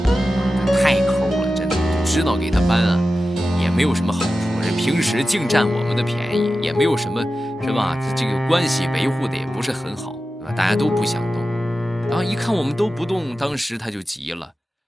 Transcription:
0.00 0.13 A#3 medium
0.00 0.13 C4 soft
0.05 1.34 C2 medium
0.05 1.30 C3 medium
0.05 2.53 F#3 medium
0.05 2.11 F#4 medium
0.05 0.67 C5 medium
0.05 kick medium
0.05 ride soft
0.46 1.28 D#4 medium
0.67 1.31 C#5 medium
0.88 ride soft
1.29 2.53 D#3 medium
1.29 2.62 D#4 medium
1.29 4.17 D#5 medium
1.70 2.35 D#2 medium
1.70 2.62 C4 soft
1.70 2.12 F#4 medium
1.70 cross-stick medium
1.70 ride soft
2.13 2.49 D#4 soft
2.13 2.54 F#4 medium
2.13 2.49 F#4 medium
2.53 3.36 F2 medium
2.53 3.18 F2 medium
2.53 3.31 F3 medium
2.53 3.45 F3 medium
2.53 3.31 A#3 medium
2.53 5.89 C4 medium
2.53 3.45 F4 medium
2.53 5.89 F4 medium
2.53 kick medium
2.53 ride soft
2.95 3.45 C4 soft
3.36 5.05 F2 medium
3.36 4.02 F2 medium
3.36 4.20 A3 medium
3.36 ride soft
3.79 5.13 C4 medium
4.20 4.86 A2 medium
4.20 5.13 A3 soft
4.20 cross-stick medium
4.20 ride soft
4.62 5.00 F3 medium
4.62 5.13 F4 soft
4.62 ride soft
5.04 7.03 A#2 medium
5.04 7.60 A#2 medium
5.49 6.29 G#3 soft
5.89 7.17 C#4 soft
6.31 7.60 G#3 soft
6.75 7.56 G#4 soft
7.18 7.56 C#4 soft
7.60 10.41 C3 medium
7.60 9.84 C3 medium
8.06 8.96 A#3 soft
8.51 9.96 D#4 soft
8.97 10.41 A#3 soft
9.47 10.42 F#4 soft
9.97 10.42 D#4 soft
10.47 13.53 A#2 medium
10.47 13.53 A#2 soft
10.58 13.53 F3 soft
10.68 12.03 G#3 soft
10.78 13.53 C#4 soft
10.88 12.03 G#4 soft
12.03 13.53 G#4 medium
12.09 13.53 F5 medium

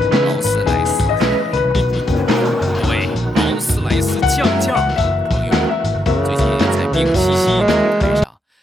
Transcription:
0.00 0.40 E3 medium
0.00 1.72 E3 medium
0.00 0.40 B3 medium
0.00 1.72 C#4 medium
0.00 0.41 D#4 medium
0.00 0.43 B4 loud
0.00 1.72 B4 medium
0.00 closed hi-hat medium
0.11 0.36 C#3 loud
0.11 0.28 G#3 medium
0.11 0.29 C#4 medium
0.11 0.29 E4 medium
0.11 0.29 B4 medium
0.11 snare loud
0.11 closed hi-hat medium
0.29 closed hi-hat medium
0.44 0.60 G#1 medium
0.44 0.65 B4 loud
0.44 closed hi-hat medium
0.65 0.90 E1 medium
0.65 0.95 E3 soft
0.65 0.95 B3 soft
0.65 0.95 D#4 medium
0.65 1.11 G#4 medium
0.65 kick medium
0.65 closed hi-hat loud
0.84 snare soft
1.00 1.15 G#1 medium
1.00 kick medium
1.00 closed hi-hat medium
1.09 1.49 D#5 loud
1.20 1.32 B1 medium
1.20 1.37 G#3 medium
1.20 1.37 C#4 medium
1.20 1.37 E4 medium
1.20 1.37 B4 medium
1.20 snare loud
1.20 closed hi-hat medium
1.53 1.61 C#2 medium
1.53 2.31 B4 loud
1.53 closed hi-hat medium
1.64 1.72 C2 medium
1.74 1.98 B1 loud
1.74 3.88 B2 medium
1.74 3.88 D#3 medium
1.74 3.88 F#4 medium
1.74 kick loud
1.74 closed hi-hat medium
1.92 snare soft
2.07 2.23 F#1 medium
2.07 2.80 D#3 medium
2.07 2.81 A#3 medium
2.07 2.81 C#4 medium
2.07 kick medium
2.07 closed hi-hat medium
2.28 2.52 B2 loud
2.28 2.45 A#3 medium
2.28 2.45 D#4 medium
2.28 2.45 F#4 loud
2.28 3.64 A#4 medium
2.28 2.45 A#4 medium
2.28 snare loud
2.28 closed hi-hat medium
2.45 closed hi-hat medium
2.61 2.76 F#1 medium
2.61 closed hi-hat medium
2.74 snare soft
2.82 3.06 F#1 medium
2.82 3.11 D#3 soft
2.82 3.11 A#3 soft
2.82 3.12 C#4 medium
2.82 kick medium
2.82 closed hi-hat loud
3.00 snare soft
3.15 3.30 A#1 medium
3.15 closed hi-hat medium
3.35 3.48 D#2 medium
3.35 3.52 A#3 medium
3.35 3.53 D#4 medium
3.35 3.53 F#4 medium
3.35 3.53 A#4 medium
3.35 snare loud
3.35 closed hi-hat loud
3.69 3.77 G#1 medium
3.69 kick medium
3.69 closed hi-hat medium
3.79 3.87 G1 medium
3.90 4.13 F#1 loud
3.90 4.72 E3 medium
3.90 6.04 E3 medium
3.90 4.73 G#3 medium
3.90 6.04 A#3 medium
3.90 4.73 A#3 medium
3.90 6.04 F#4 medium
3.90 kick loud
3.90 closed hi-hat medium
4.07 snare soft
4.22 4.39 C#2 medium
4.22 4.45 F#5 loud
4.22 kick medium
4.22 closed hi-hat medium
4.43 4.67 F#2 loud
4.43 4.60 F#3 medium
4.43 4.61 C#4 medium
4.43 4.61 E4 medium
4.43 4.61 A#4 medium
4.43 4.77 E5 medium
4.43 snare loud
4.43 closed hi-hat medium
4.60 closed hi-hat medium
4.75 4.92 C#2 medium
4.75 4.98 F#5 loud
4.75 closed hi-hat medium
4.88 snare soft
4.96 5.21 F#1 loud
4.96 5.53 E5 loud
4.96 kick medium
4.96 closed hi-hat medium
5.31 5.46 A#1 medium
5.31 kick loud
5.31 closed hi-hat medium
5.51 5.64 D#2 loud
5.51 5.69 F#3 medium
5.51 5.69 C#4 medium
5.51 5.69 E4 medium
5.51 5.69 A#4 medium
5.51 5.68 F#5 medium
5.51 snare loud
5.51 closed hi-hat loud
5.69 5.96 E5 medium
5.84 5.92 G#1 medium
5.84 closed hi-hat medium
5.95 6.03 G1 medium
6.06 6.29 F#1 loud
6.06 6.96 C#3 medium
6.06 8.20 E3 medium
6.06 6.24 A#3 medium
6.06 8.20 A#3 medium
6.06 6.24 F#4 medium
6.06 8.21 F#4 medium
6.06 6.24 E5 loud
6.06 kick loud
6.06 closed hi-hat medium
6.38 6.54 C#2 medium
6.38 6.51 A#3 loud
6.38 6.51 F#4 medium
6.38 6.51 E5 loud
6.38 kick medium
6.38 closed hi-hat medium
6.59 6.83 F#2 medium
6.59 6.76 F#3 medium
6.59 6.78 A#3 medium
6.59 6.77 C#4 medium
6.59 6.77 E4 medium
6.59 6.78 F#4 medium
6.59 6.77 A#4 medium
6.59 6.79 E5 medium
6.59 snare loud
6.59 closed hi-hat medium
6.76 closed hi-hat medium
6.92 7.08 C#2 medium
6.92 7.18 E3 medium
6.92 7.05 A#3 medium
6.92 7.05 F#4 medium
6.92 7.05 E5 medium
6.92 closed hi-hat medium
7.05 snare soft
7.14 7.38 F#1 loud
7.14 7.62 F#3 loud
7.14 7.32 A#3 medium
7.14 7.33 F#4 medium
7.14 7.33 E5 medium
7.14 kick medium
7.14 closed hi-hat medium
7.31 snare soft
7.46 7.62 A#1 medium
7.46 7.58 A#3 medium
7.46 7.59 F#4 medium
7.46 7.59 E5 medium
7.46 closed hi-hat medium
7.60 8.01 G#3 loud
7.67 7.79 D#2 medium
7.67 7.85 F#3 medium
7.67 7.86 A#3 medium
7.67 7.85 C#4 medium
7.67 7.85 E4 medium
7.67 7.86 F#4 medium
7.67 7.85 A#4 medium
7.67 7.87 E5 loud
7.67 snare loud
7.67 closed hi-hat medium
8.00 8.09 D#2 medium
8.00 8.24 G#3 medium
8.00 8.13 A#3 medium
8.00 8.13 F#4 medium
8.00 8.13 E5 medium
8.00 kick loud
8.00 closed hi-hat medium
8.10 8.19 D2 medium

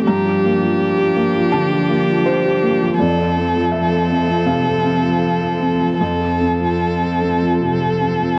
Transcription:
0.00 0.10 E3 medium
0.00 0.10 A3 medium
0.00 0.10 G4 medium
0.00 0.10 C6 loud
0.07 1.49 G2 medium
0.07 2.94 F3 medium
0.07 2.94 D4 medium
0.07 2.94 G4 medium
0.07 1.48 A#5 medium
0.27 0.55 G4 medium
0.45 0.73 A#3 medium
0.63 1.20 F3 medium
0.99 1.27 G4 medium
1.16 1.45 A#3 medium
1.35 1.64 F3 medium
1.52 1.82 D3 medium
1.52 2.21 A5 loud
1.72 2.00 G4 medium
1.89 2.18 A#3 medium
2.07 2.65 F3 medium
2.26 2.95 C5 loud
2.44 2.73 G4 medium
2.63 2.91 A#3 medium
2.81 2.99 F3 medium
2.98 4.42 F2 medium
2.98 5.96 F3 medium
2.98 5.96 C4 medium
2.98 5.96 A4 medium
2.98 3.68 D5 medium
3.18 3.47 A4 medium
3.36 3.65 C4 medium
3.55 4.12 F3 medium
3.72 4.41 E5 medium
3.92 4.20 A4 medium
4.10 4.39 C4 medium
4.28 4.57 F3 soft
4.46 4.76 C3 soft
4.46 5.96 F5 medium
4.65 4.95 A4 soft
4.84 5.14 C4 medium
5.03 5.64 F3 soft
5.41 5.72 A4 soft
5.60 5.92 C4 soft
5.80 6.12 F3 soft
6.00 7.59 F2 medium
6.00 8.37 F3 medium
6.00 8.38 C4 medium
6.00 8.37 A4 medium
6.00 6.20 A4 medium
6.21 6.53 A4 medium
6.41 6.73 C4 soft
6.61 7.26 F3 soft
7.02 7.34 A4 soft
7.22 7.54 C4 soft
7.42 7.74 F3 soft
7.61 7.93 C3 soft
7.82 8.14 A4 soft
8.01 8.33 C4 soft
8.21 8.38 F3 soft

